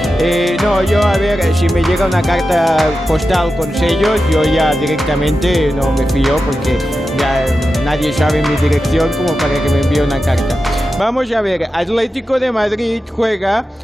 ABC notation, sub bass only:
X:1
M:4/4
L:1/16
Q:"Swing 16ths" 1/4=109
K:Am
V:1 name="Sub bass" clef=bass
E,, z4 z E,, E,, z2 E,,3 E,, E,,, ^G,, | A,,, z4 z A,,, A,,, z3 C,, z2 D,, z | A,,, z4 z A,,, A,,, z2 A,,,3 z G,,, z | D,, z4 z D,, D,, z3 F,, z2 E,, z |
E,, z4 z E,, E,, z2 E,, E,,,4 z |]